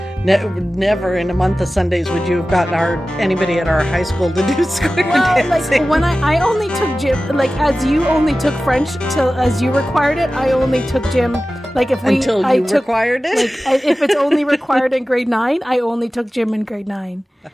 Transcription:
Already playing: upright bass F2, grand piano G4 C5 G5
0.17 upright bass G2
0.31 grand piano A3 A#3 F4
0.60 upright bass A#1
0.89 grand piano G3 C4 D4
1.32 upright bass C2
1.46 grand piano E3 A#3 D4
1.61 upright bass E2
1.76 upright bass F2
2.06 trombone section F3 G3 C4, baritone saxophone G3
2.20 grand piano C4 C5
2.35 trombone section C3 G3
2.49 upright bass G2, baritone saxophone E3, grand piano F3 F4 F5
2.64 trombone section A#2 D3 F3
2.78 trombone section A#2 E3, baritone saxophone F3, grand piano A#3 A#4 D5
2.93 upright bass A#1
3.07 grand piano D3 D4 D5, baritone saxophone D3, trombone section D3 F3
3.21 grand piano D3 D4 D5
3.36 baritone saxophone D3, trombone section D3 F3
3.51 grand piano F3 F4 G4
3.65 upright bass C2, trombone section A#2 E3 G3, grand piano E3 E4 E5
3.79 baritone saxophone G3
3.94 upright bass E2, grand piano G3 G4 A#4
4.08 upright bass F2, baritone saxophone E3
4.23 grand piano F3 F4 F5
4.37 trombone section F3 G3 C4, baritone saxophone G3
4.51 grand piano C4 C5
4.66 trombone section C3 F3
4.80 upright bass G2, baritone saxophone E3, grand piano F3 F4 F5
4.94 trombone section A#2 D3 G3
5.10 baritone saxophone F3, grand piano A#3 A#4 D5
5.24 upright bass A#1, trombone section A3
5.38 trombone section D3 G3 A#3, baritone saxophone D3, grand piano D3 D4 D5
5.53 grand piano D3 D4 D5
5.68 baritone saxophone D3
5.82 grand piano F3 F4 G4
5.96 upright bass C2, grand piano E3 E4 E5
6.11 baritone saxophone G3
6.26 grand piano G3 G4 A#4
6.40 upright bass F2, baritone saxophone E3
6.55 grand piano F3 F4 F5
6.69 trombone section F3 G3 C4, baritone saxophone G3
6.84 grand piano C4 C5
7.00 trombone section C3 G3
7.12 upright bass G2, baritone saxophone E3, grand piano F3 F4 F5
7.28 trombone section A#2 D3 F3
7.41 trombone section A#2 E3, baritone saxophone F3, grand piano A#3 A#4 D5
7.55 upright bass A#1
7.70 grand piano D3 D4 D5, baritone saxophone D3, trombone section D3 F3
7.85 grand piano D3 D4 D5
7.99 baritone saxophone D3, trombone section D3 F3
8.15 grand piano F3 F4 G4
8.28 upright bass C2, trombone section A#2 E3 G3, grand piano E3 E4 E5
8.43 baritone saxophone G3
8.59 grand piano G3 G4 A#4
8.72 upright bass F2, baritone saxophone E3
8.87 grand piano F3 F4 F5
9.00 trombone section F3 G3 C4, baritone saxophone G3
9.17 grand piano C4 C5
9.30 trombone section C3 F3
9.44 upright bass G2, baritone saxophone E3, grand piano F3 F4 F5
9.59 trombone section A#2 D3 G3
9.73 baritone saxophone F3, grand piano A#3 A#4 D5
9.88 upright bass A#1, trombone section A3
10.02 baritone saxophone D3, trombone section D3 G3 A#3, grand piano D3 D4 D5
10.17 grand piano D3 D4 D5
10.32 baritone saxophone D3
10.47 grand piano F3 F4 G4
10.60 upright bass C2, grand piano E3 E4 E5
10.74 baritone saxophone G3
10.89 upright bass E2, grand piano G3 G4 A#4
11.03 upright bass F2, baritone saxophone E3, five-string banjo D5
11.20 grand piano F3 F4 F5
11.33 upright bass F2, five-string banjo G4 G5
11.48 grand piano F3 F4 F5
11.64 five-string banjo F5
11.76 upright bass G2, grand piano A#3 A#4 D5, five-string banjo E5
11.91 grand piano A#3 A#4 D5, five-string banjo D5
12.06 grand piano A#3 A#4 D5, five-string banjo E5
12.20 upright bass A#1, five-string banjo F5
12.35 grand piano A#3 A#4 D5
12.50 grand piano F3 F4 F5, five-string banjo E5
12.64 five-string banjo E5
12.78 grand piano A#3 A#4 D5, five-string banjo D5
12.92 upright bass C2, grand piano G3 G4 A#4
13.08 grand piano E3 E4 E5
13.21 grand piano E3 E4 E5
13.36 upright bass C2, five-string banjo D5
13.51 grand piano G3 G4 A#4

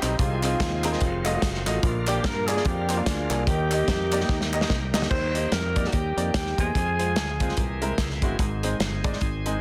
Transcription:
Already playing: tonewheel organ G3 C4 D#4 G4, horn section C4
0.01 fingered electric bass B1, grand piano C4 D#4 G4 D#5, horn section D#4, clap, closed hi-hat
0.17 fingered electric bass C2, grand piano C3, tonewheel organ D#3 G#3 C4 G#4, horn section G#3 C4 F4, kick, closed hi-hat
0.43 grand piano C4 D#4 G#4 D#5, clap, closed hi-hat
0.60 fingered electric bass D#2, kick, snare, closed hi-hat
0.84 grand piano C4 D#4 G#4 A#4, clap, closed hi-hat
0.92 grand piano C4 D#4 G#4 D#5, snare
1.00 fingered electric bass F1, tonewheel organ D#3 F#3 C4 F4, kick, closed hi-hat
1.25 grand piano A3 F4 F#4 D#5, clap, closed hi-hat
1.34 grand piano A3 F4 F#4 D#5
1.42 fingered electric bass F#1, kick, snare, closed hi-hat
1.54 snare
1.66 fingered electric bass A1, grand piano A3 F4 F#4 D#5, clap, closed hi-hat
1.82 fingered electric bass A#1, grand piano A#2, tonewheel organ D3 F3 A#3 F4, kick, closed hi-hat
2.07 grand piano A#3 D4 F4 D5, horn section G4, clap, closed hi-hat
2.24 fingered electric bass G2, horn section A#4, kick, snare, closed hi-hat
2.47 grand piano A#3 D4 F4 D5, horn section G#4, clap, closed hi-hat
2.56 grand piano A#3 D4 F4 D5, snare
2.64 fingered electric bass F2, horn section A#3 D4 G4, kick, closed hi-hat
2.89 grand piano A#3 D4 F4 C5, clap, closed hi-hat
2.97 grand piano A#3 D4 F4 D5, horn section F4
3.05 fingered electric bass D2, horn section D4 F4 G#4, kick, snare, closed hi-hat
3.30 fingered electric bass C2, grand piano A#3 D4 F4 G#4, clap, closed hi-hat
3.46 fingered electric bass D#2, grand piano D#3, tonewheel organ D#3 G3 A#3 G4, horn section A#3 D#4 G4, kick, closed hi-hat
3.71 grand piano A#3 D#4 G4 D#5, clap, closed hi-hat
3.88 fingered electric bass F2, kick, snare, closed hi-hat
4.12 grand piano A#3 D#4 G4 D5, clap, closed hi-hat
4.20 grand piano A#3 D#4 G4 D#5, snare
4.29 fingered electric bass D#2, kick, snare
4.41 snare
4.53 grand piano A#3 D#4 G4 D#5, clap
4.61 grand piano A#3 D#4 G4 D#5, snare
4.70 fingered electric bass C2, kick, snare
4.94 fingered electric bass D2, grand piano A#3 D#4 G4 D#5, snare, clap
5.02 snare
5.11 fingered electric bass D#2, tonewheel organ D#3 G3 A#3 F4, grand piano D#3, alto saxophone C5, kick, crash
5.16 tonewheel organ G4
5.35 grand piano A#3 D#4 G4 D#5, closed hi-hat
5.52 fingered electric bass F2, alto saxophone A#4, snare, closed hi-hat
5.76 grand piano A#3 D#4 G4 D5, kick, closed hi-hat
5.84 alto saxophone F#4, snare
5.93 fingered electric bass D#2, alto saxophone G4, kick, closed hi-hat
6.17 fingered electric bass F2, grand piano A#3 D#4 G4 D5, closed hi-hat
6.34 fingered electric bass D#2, alto saxophone G4, kick, snare, closed hi-hat
6.46 snare
6.58 fingered electric bass E2, grand piano A#3 D#4 G4 C5, alto saxophone G#4, kick, closed hi-hat
6.75 fingered electric bass F2, tonewheel organ F3 G#3 C4 G4, kick, closed hi-hat
6.80 tonewheel organ G#4
6.99 grand piano G#3 C4 F4 C5, closed hi-hat
7.16 fingered electric bass D2, snare, closed hi-hat
7.40 grand piano G#3 C4 F4 G#4, kick, closed hi-hat
7.49 snare
7.57 fingered electric bass C2, grand piano C3, tonewheel organ E3 A#3 C4 G#4, kick, closed hi-hat
7.82 grand piano G#3 C4 E4 A#4, closed hi-hat
7.98 fingered electric bass C#2, kick, snare, closed hi-hat
8.10 snare
8.22 fingered electric bass G1, grand piano G#3 C4 E4 F#4, kick, closed hi-hat
8.39 fingered electric bass G#1, grand piano G#2, tonewheel organ D#3 G#3 B3 G#4, kick, closed hi-hat
8.44 tonewheel organ C4
8.63 grand piano G#3 C4 D#4 C5, closed hi-hat
8.80 fingered electric bass G1, snare, closed hi-hat
9.04 grand piano G#3 C4 D#4 D5, kick, closed hi-hat
9.13 snare
9.21 fingered electric bass G#1, kick, closed hi-hat
9.46 grand piano G#3 C4 D#4 G#4, closed hi-hat

